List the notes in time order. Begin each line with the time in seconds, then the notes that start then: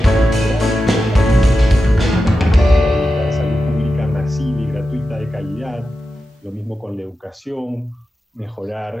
0.04 A1 A3 C#4 E4 C#5, kick, snare, closed hi-hat
0.32 closed hi-hat
0.60 A3 C#4 E4 C#5, closed hi-hat
0.87 A1, snare, closed hi-hat
1.15 A3 C#4 E4 C#5, kick, closed hi-hat
1.29 B1, closed hi-hat
1.43 kick, closed hi-hat
1.58 snare
1.71 A1, kick, closed hi-hat
1.84 A1
1.97 A2, snare
2.13 high tom
2.26 E2, mid tom
2.41 floor tom
2.52 D2 A3 D4, kick, crash
2.56 F#4 D5